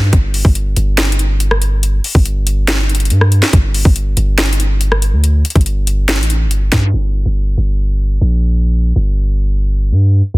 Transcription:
Already playing: G2
0.13 G1, kick, closed hi-hat
0.34 open hi-hat
0.45 G1, kick
0.55 closed hi-hat
0.76 G1, closed hi-hat
0.98 snare, closed hi-hat
1.05 closed hi-hat
1.12 closed hi-hat
1.19 closed hi-hat
1.40 closed hi-hat
1.51 cross-stick
1.62 closed hi-hat
1.83 closed hi-hat
2.04 open hi-hat
2.15 G1, kick
2.25 closed hi-hat
2.47 closed hi-hat
2.68 snare, closed hi-hat
2.89 closed hi-hat
2.95 closed hi-hat
3.00 closed hi-hat
3.05 closed hi-hat
3.10 G2, closed hi-hat
3.21 cross-stick
3.32 closed hi-hat
3.43 snare
3.53 G1, kick, closed hi-hat
3.74 open hi-hat
3.85 G1, kick
3.96 closed hi-hat
4.17 G1, closed hi-hat
4.38 snare, closed hi-hat
4.46 closed hi-hat
4.53 closed hi-hat
4.60 closed hi-hat
4.81 closed hi-hat
4.92 cross-stick
5.02 closed hi-hat
5.13 D2
5.24 closed hi-hat
5.45 closed hi-hat, open hi-hat
5.50 closed hi-hat
5.55 G1, kick, closed hi-hat
5.61 closed hi-hat
5.66 closed hi-hat
5.87 closed hi-hat
6.09 snare, closed hi-hat
6.16 A1, closed hi-hat
6.23 closed hi-hat
6.30 closed hi-hat
6.46 G1
6.51 closed hi-hat
6.72 G2, kick, snare, closed hi-hat
6.94 G1
7.26 G1
7.58 G1
8.21 A#1
8.96 G1
9.92 G2
10.34 G1

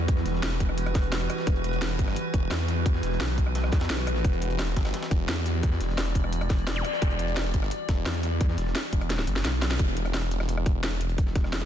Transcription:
Already playing: E2 E3 G3 F#4 B4
0.08 kick, closed hi-hat
0.17 snare
0.26 E1, snare, closed hi-hat
0.34 snare
0.43 E1, snare, closed hi-hat
0.52 snare
0.60 kick, closed hi-hat
0.69 cross-stick
0.78 closed hi-hat
0.86 cross-stick, closed hi-hat
0.95 kick, snare, closed hi-hat
1.04 closed hi-hat
1.12 snare, closed hi-hat
1.21 cross-stick, snare
1.30 cross-stick, closed hi-hat
1.38 snare
1.47 E1, kick, closed hi-hat
1.56 closed hi-hat
1.64 closed hi-hat
1.73 closed hi-hat
1.82 snare, closed hi-hat
1.99 G1, kick, closed hi-hat
2.08 cross-stick, snare
2.16 closed hi-hat
2.34 E1, kick, closed hi-hat
2.51 E2, snare, closed hi-hat
2.60 snare
2.68 snare, closed hi-hat
2.86 kick, closed hi-hat
2.94 snare
3.03 E1, snare, closed hi-hat
3.12 snare
3.20 B1, snare, closed hi-hat
3.29 snare
3.38 kick, closed hi-hat
3.47 cross-stick
3.55 snare, closed hi-hat
3.64 cross-stick, snare
3.72 E2, kick, snare, closed hi-hat
3.81 snare, closed hi-hat
3.90 B1, snare, closed hi-hat
3.98 cross-stick, snare, closed hi-hat
4.07 cross-stick, closed hi-hat
4.16 snare
4.24 E1 D5, kick, closed hi-hat
4.33 closed hi-hat
4.42 closed hi-hat
4.51 closed hi-hat
4.59 snare, closed hi-hat
4.77 G1, kick, snare, closed hi-hat
4.85 cross-stick, snare, closed hi-hat
4.94 snare, closed hi-hat
5.03 snare, closed hi-hat
5.11 E1, kick, closed hi-hat
5.29 E2, snare, closed hi-hat
5.37 snare
5.46 snare, closed hi-hat
5.63 kick, closed hi-hat
5.72 snare
5.81 E1, snare, closed hi-hat
5.89 snare
5.98 snare, closed hi-hat
6.07 snare
6.15 kick, closed hi-hat
6.24 cross-stick
6.33 closed hi-hat
6.41 cross-stick, closed hi-hat
6.50 kick, snare, closed hi-hat
6.59 closed hi-hat
6.67 snare, closed hi-hat
6.76 cross-stick, snare, zap
6.85 cross-stick, closed hi-hat
6.93 snare
7.02 E1, kick, closed hi-hat
7.11 closed hi-hat
7.19 closed hi-hat
7.28 closed hi-hat
7.37 snare, closed hi-hat
7.54 G1, kick, closed hi-hat
7.63 cross-stick, snare
7.71 closed hi-hat
7.89 E1, kick, snare, closed hi-hat
8.06 E2, snare, closed hi-hat
8.15 snare
8.23 snare, closed hi-hat
8.41 kick, closed hi-hat
8.49 snare
8.58 E1, snare, closed hi-hat
8.67 snare
8.75 snare, closed hi-hat
8.84 snare
8.93 E1, kick, closed hi-hat
9.01 cross-stick, closed hi-hat
9.10 snare, closed hi-hat
9.19 snare
9.27 F#1, closed hi-hat
9.36 snare
9.45 B1, snare, closed hi-hat
9.53 snare
9.62 snare, closed hi-hat
9.71 snare, closed hi-hat
9.79 E1, kick, closed hi-hat
9.88 closed hi-hat
9.97 E1, closed hi-hat
10.05 cross-stick, closed hi-hat
10.14 snare, closed hi-hat
10.31 closed hi-hat
10.40 cross-stick, snare
10.49 E1, closed hi-hat
10.58 cross-stick
10.66 kick, closed hi-hat
10.83 snare, closed hi-hat
10.92 snare
11.01 closed hi-hat
11.09 closed hi-hat
11.18 kick, closed hi-hat
11.27 snare
11.36 E1, kick, snare, closed hi-hat
11.44 cross-stick, snare
11.53 snare, closed hi-hat
11.62 snare

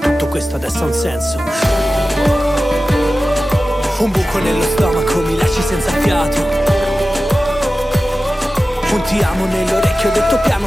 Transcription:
Already playing: E4
0.02 D4 D5
0.75 A#3 A#4
1.10 E5
1.38 F4
1.45 E4 E5
2.16 D4 D5
2.71 E4
2.91 D4 A#4
3.28 D5
4.14 D5 E5
4.20 A4 A#4
4.28 F4
4.33 D4 E4
4.39 A3 A#3 A4
5.56 A#3
5.91 D4 D5
6.85 D#4
7.09 D4
7.36 D#4
7.61 D4
8.82 E4 E5

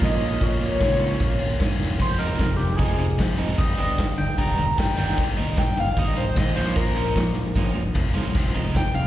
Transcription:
Already playing: A#2 F3 A#3 C#4 F4
0.00 A#1 C#4 D#5, kick, snare
0.21 F4, closed hi-hat
0.41 A#2 C#5, kick
0.60 A#2 A#3, closed hi-hat
0.79 C#2 C#4, kick, snare
1.00 F3, closed hi-hat
1.19 A#1 A#3, kick
1.39 G#1 F4, closed hi-hat
1.59 G1 C#4, kick, snare
1.78 F1 F4, snare
1.99 F1 F2 C3 F3 C5, kick, crash
2.18 F2 C3 F3 G#3 C4 D#4 A#4, closed hi-hat
2.38 F1 F2 C3, kick, snare
2.56 F1 F2 C3 G4, closed hi-hat
2.76 F1 F2 C3 F3 G#3 C4 D#4 G#4, kick
2.98 F2 C3, closed hi-hat
3.18 F1 F2 C3 F3, kick, snare
3.38 F2 C3 F3 G#3 C4 D#4, closed hi-hat
3.57 G1 G2 D3 G3 D#5, kick
3.77 G2 D3 G3 B3 D4 G4, closed hi-hat
3.98 G1 G2 D3, kick, snare
4.18 G2 D3 G5, closed hi-hat
4.38 E1 G2 D3 G3 B3 D4 G4 A#5, kick
4.57 G2 D3, closed hi-hat
4.77 G1 G2 D3 G3 G5, kick, snare
4.97 G1 D#2 A#2 D#3 G3 A#3 D#4, closed hi-hat
5.17 D#2 A#2 D#3, kick
5.30 snare
5.37 D#2 A#2 D#3 G3 A#3 D#4, closed hi-hat
5.57 G1 D#2 A#2 G5, kick, snare
5.77 G1 D#2 A#2 F5, closed hi-hat
5.97 G1 D#2 A#2 D#3 G3 A#3 D#4 D#5, kick
6.16 D#2 A#2 C5, snare, closed hi-hat
6.36 G#1 D#2 A#2 D#3 D#5, kick, snare
6.56 A#1 A#2 F3 A#3 C#4 F4 C5, closed hi-hat
6.75 A#2 F3 A#3 A#4, kick
6.96 A#2 F3 A#3 C#4 F4, closed hi-hat
7.16 A#1 A#2 F3, kick, snare
7.35 A#2 F3, closed hi-hat
7.55 G1 A#2 F3 A#3 C#4 F4, kick, snare
7.75 A#2 F3
7.94 C2 A#2 F3 A#3, kick, mid tom
8.14 A#2 F3 A#3 C#4 F4, snare
8.34 F1 F2 C3 F3, kick, crash
8.54 F2 C3 F3 G#3 C4 D#4, closed hi-hat
8.74 F1 F2 C3 G5, kick, snare
8.94 F1 F2 C3 F5, closed hi-hat

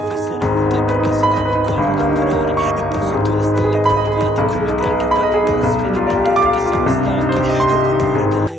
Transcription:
Already playing: G#2 D#3 B3 D#4 G#4 B4 D#5 G#5
0.03 G#4
0.16 D#4
0.30 B3
0.41 G#1 G#2
0.55 D#3
0.66 B3
0.78 D#4
0.88 B4
0.99 D#4
1.11 D#5
1.23 B5
1.34 D#5
1.45 B4
1.55 D#4
1.66 D#3
1.77 G1 G2
1.88 G3
2.00 A#3
2.09 D#4
2.22 C#5
2.33 A#4
2.45 D#5
2.57 C#6
2.68 D#5
2.79 A#4
2.90 D#4
3.02 G3
3.12 G#1 G#2
3.22 D#3
3.34 G#3
3.44 D#4
3.54 B4
3.64 G#4
3.75 D#5
3.85 B5
3.97 D#5
4.07 G#4
4.17 D#4
4.28 D#3
4.38 B1
4.60 G#3
4.69 D#4
4.80 B4
4.91 G#4
5.01 D#5
5.11 B5
5.23 D#5
5.34 G#4
5.43 D#4
5.52 B2
5.63 B1
5.74 B2
5.85 G3
5.96 F4
6.07 D5
6.15 G4
6.24 F5
6.36 D6
6.46 F5
6.56 G4
6.66 F4
6.76 B2
6.86 C2
6.98 G2
7.08 G3
7.18 D#4
7.29 C5
7.40 G4
7.49 D#5
7.60 C6
7.70 D#5
7.82 G4
7.92 D#4
8.03 G2
8.14 G#1 G#2
8.26 D#3
8.36 G#3

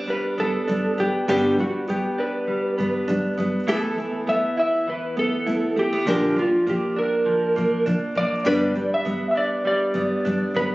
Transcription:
Already playing: B3 D4
0.08 G3 B4
0.38 G2 D3 G3 B3 A4
0.67 G2 D3 G3 D4
0.98 G2 D3 G3 B3 G4
1.28 G2 D3 G3 B3 D4 G4
1.58 G2 D3 G3 F#4
1.88 G2 D3 G3 B3 G4
2.18 D4 B4
2.48 G3
2.78 G2 D3 G3 B3
3.08 G2 D3 G3 D4
3.38 G2 D3 G3 B3
3.67 E3 A3 B3 E4 A4
3.97 E3 A3 B3
4.27 A3 B3 E5
4.57 E4 E5
4.87 E3 B4
5.17 A3 B3 A4
5.46 A3 B3 E4
5.76 A3 B3 G4
5.93 B3
6.06 A#2 D3 F3 A#3 D4 G4 A#4
6.36 A#2 D3 F3 F4
6.67 A#2 D3 F3 A#3 G4
6.96 D4 A#4
7.26 F3
7.56 A#2 D3 F3 A#3
7.86 A#2 D3 F3 D4
8.15 A#2 D3 F3 A#3 D5
8.45 G2 D3 G3 B3 D4 B4 D5
8.75 G2 D3 G3
8.94 E5
9.05 G2 D3 G3 B3
9.31 E5
9.35 D4 D5
9.65 G3 D5
9.94 G2 D3 G3 B3
10.25 G2 D3 G3 D4
10.54 G2 D3 G3 B3 B4

